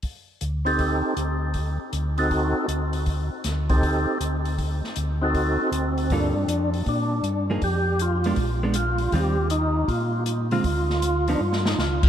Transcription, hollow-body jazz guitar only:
X:1
M:4/4
L:1/8
Q:"Swing" 1/4=158
K:Gm
V:1 name="Hollow-body jazz guitar"
z8 | z8 | z8 | z8 |
[G,B,FA] z6 [F,B,E_A] | z3 [_A,=B,D] z [A,_CD] z2 | [E,G,CF] z6 [D,_A,CF] | z3 [F,=B,E] z4 |]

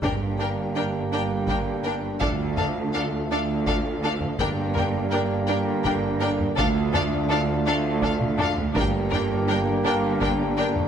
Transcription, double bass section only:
X:1
M:6/8
L:1/8
Q:3/8=55
K:Gm
V:1 name="Double bass section" clef=bass
G,,,3 G,,,3 | D,,3 D,,3 | G,,,3 G,,,3 | D,,3 D,,3 |
G,,,3 G,,,3 |]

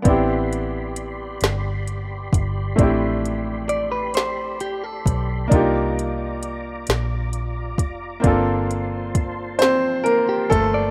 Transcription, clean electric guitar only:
X:1
M:6/8
L:1/16
Q:3/8=44
K:Aphr
V:1 name="Clean electric guitar"
z12 | z4 d =B c2 G A3 | z12 | z8 z G A d |]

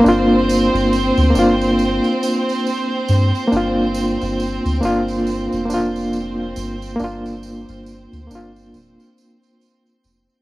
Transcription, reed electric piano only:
X:1
M:4/4
L:1/8
Q:"Swing 16ths" 1/4=69
K:Gm
V:1 name="Reed electric piano"
[B,DF]3 [B,DF]4- [B,DF] | [B,DF]3 [B,DF]2 [B,DF]3 | [B,DF]3 [B,DF]4- [B,DF] |]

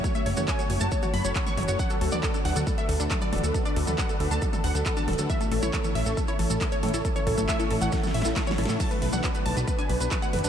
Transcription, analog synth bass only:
X:1
M:4/4
L:1/16
Q:1/4=137
K:A
V:1 name="Analog synth bass" clef=bass
z2 F,,, F,,, z2 F,,, F,,, z2 F,,, F,,, z2 F,,, F,,, | z2 D,, D,, z2 D,, D,, z2 D,, D,, z2 D,,, D,, | z2 D,, D,, z2 D,, D,, z2 D,, D,, z2 D,,, D,, | z2 A,,, A,,, z2 A,,, A,,, z2 A,,, A,,, z2 A,, A,,, |
z2 A,,, A,,, z2 A,,, A,,, z2 A,,, A,,, z2 A,,, A,, | z2 B,,, B,,, z2 B,,, B,,, z2 B,,, B,,, z2 F,,, B,,, |]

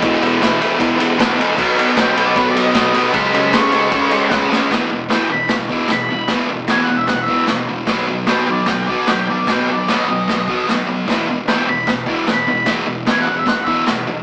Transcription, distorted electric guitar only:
X:1
M:4/4
L:1/8
Q:1/4=151
K:E
V:1 name="Distorted electric guitar" clef=bass
[E,,B,,E,] [E,,B,,E,] [E,,B,,E,] [E,,B,,E,] [E,,B,,E,] [E,,B,,E,] [E,,B,,E,] [E,,B,,E,] | [B,,F,B,] [B,,F,B,] [B,,F,B,] [B,,F,B,] [B,,F,B,] [B,,F,B,] [B,,F,B,] [B,,F,B,] | [C,G,C] [C,G,C] [C,G,C] [C,G,C] [C,G,C] [C,G,C] [C,G,C] [C,G,C] | [E,,B,,E,] [E,,B,,] [E,,B,,E,] [E,,B,,] [E,,B,,] [E,,B,,E,] [E,,B,,] [E,,B,,] |
[E,,B,,E,] [E,,B,,] [E,,B,,E,] [E,,B,,] [E,,B,,] [E,,B,,E,] [E,,B,,] [E,,B,,] | [B,,F,B,] [B,,F,] [B,,F,B,] [B,,F,] [B,,F,] [B,,F,B,] [B,,F,] [B,,F,] | [B,,F,B,] [B,,F,] [B,,F,B,] [B,,F,] [B,,F,] [B,,F,B,] [B,,F,] [B,,F,] | [E,,B,,E,] [E,,B,,] [E,,B,,E,] [E,,B,,] [E,,B,,] [E,,B,,E,] [E,,B,,] [E,,B,,] |
[E,,B,,E,] [E,,B,,] [E,,B,,E,] [E,,B,,] [E,,B,,] [E,,B,,E,] [E,,B,,] [E,,B,,] |]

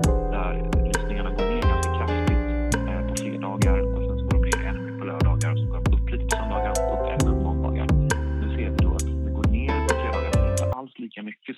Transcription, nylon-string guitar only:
X:1
M:4/4
L:1/16
Q:"Swing 16ths" 1/4=67
K:Ador
V:1 name="Nylon-string guitar"
z6 [_Be] [G^B]2 [D^G]3 z4 | z16 | z8 z3 [EA] [Gc] [Be]3 |]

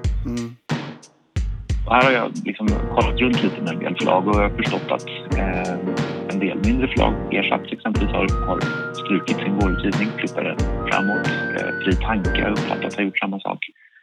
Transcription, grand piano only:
X:1
M:4/4
L:1/16
Q:"Swing 16ths" 1/4=91
K:Blyd
V:1 name="Grand piano" clef=bass
z16 | [B,,D,E,A,]6- [B,,D,E,A,] z [B,,D,E,A,]6- [B,,D,E,A,] z | [=G,,_D,=F,=G,_B,]3 [G,,D,F,G,B,]6 z [G,,D,F,G,B,]4 z2 | [B,,D,E,A,]6- [B,,D,E,A,] z [B,,D,E,A,]6- [B,,D,E,A,] z |
[=G,,_D,=F,=G,_B,]3 [G,,D,F,G,B,]6 z [G,,D,F,G,B,]4 z2 |]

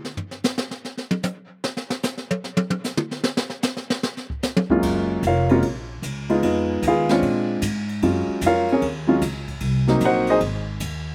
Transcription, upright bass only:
X:1
M:4/4
L:1/8
Q:"Swing" 1/4=150
K:Gblyd
V:1 name="Upright bass" clef=bass
z8 | z8 | z8 | G,,,2 F,,,2 B,,,2 D,,2 |
F,,2 E,,2 B,,2 A,,2 | G,, z F,,2 E,,2 D,,2 | C,,2 B,,,2 A,,,2 E,,2 |]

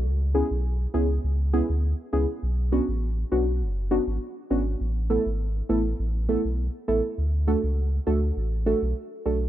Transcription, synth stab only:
X:1
M:4/4
L:1/8
Q:1/4=101
K:A
V:1 name="Synth stab"
z [B,CEG] z [B,CEG] z [B,CEG] z [B,CEG] | z [B,CDF] z [B,CDF] z [B,CDF] z [B,CDF] | z [A,B,EA] z [A,B,EA] z [A,B,EA] z [A,B,EA] | z [A,DFA] z [A,DFA] z [A,DFA] z [A,DFA] |]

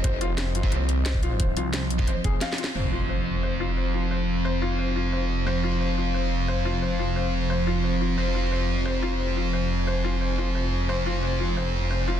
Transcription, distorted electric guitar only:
X:1
M:4/4
L:1/16
Q:1/4=177
K:Fm
V:1 name="Distorted electric guitar"
z6 z [CFc] z8 | z6 z [CFc] z8 | [CFc]16- | [CFc]16 |
[CFc]16- | [CFc]16 | [CFc]16- | [CFc]16 |
[CFc]16 |]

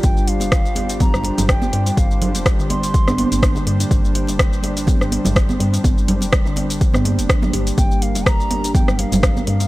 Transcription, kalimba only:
X:1
M:4/4
L:1/16
Q:"Swing 16ths" 1/4=124
K:Gm
V:1 name="Kalimba" clef=bass
G, G, G, G, z2 G, D z G, G, G, z2 G, G, | z2 G, z G, D, G, z2 D B, z2 D, G, D | G, G, G, G, z2 G, D z G, G, G, C z G, G, | z2 G, z G, D, G, z2 D B, z2 B, G z |
G, G, G, G, z2 G, D z G, G, G, C z G, G, |]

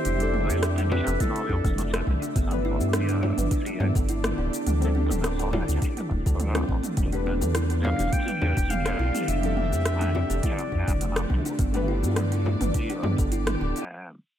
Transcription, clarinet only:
X:1
M:4/4
L:1/8
Q:"Swing 16ths" 1/4=104
K:Ddor
V:1 name="Clarinet"
c2 z B A3 z | z8 | z8 | z3 f g2 f2 |
e4 d3 z | z8 |]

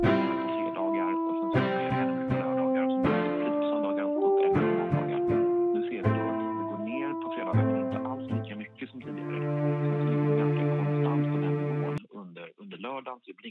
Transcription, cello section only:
X:1
M:4/4
L:1/8
Q:1/4=80
K:Dm
V:1 name="Cello section" clef=bass
C, z3 C, C, C, z | D, z3 D, D, D, z | A,, z3 A,, A,, A,, z | D,8 |]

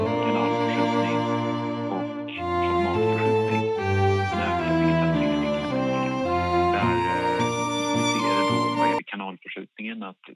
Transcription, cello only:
X:1
M:4/4
L:1/8
Q:1/4=107
K:Bb
V:1 name="Cello" clef=bass
B,,6- B,, z | [K:F] F,,2 A,,2 A,, G,,2 F,, | E,,2 D,,2 C,,2 F,,2 | B,,2 B,,2 B,,2 B,,2 |]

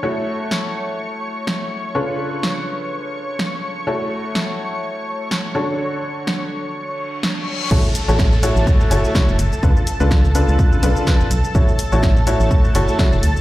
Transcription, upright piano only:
X:1
M:4/4
L:1/16
Q:"Swing 16ths" 1/4=125
K:A
V:1 name="Upright piano"
[A,EFAc]16 | [C,D^EABc]16 | [A,EFAc]12- [A,EFAc]2 [D,DFAc]2- | [D,DFAc]16 |
[A,EFAc] z2 [A,EFAc]2 z [A,EFAc]4 [A,EFAc]2 [A,EFAc]2 z2 | [C,D^EAB] z2 [C,DEAB]2 z [C,DEAB]4 [C,DEAB]2 [C,DEAB]2 z2 | [A,EFAc] z2 [A,EFAc]2 z [A,EFAc]4 [A,EFAc]2 [EFAc]2 z2 |]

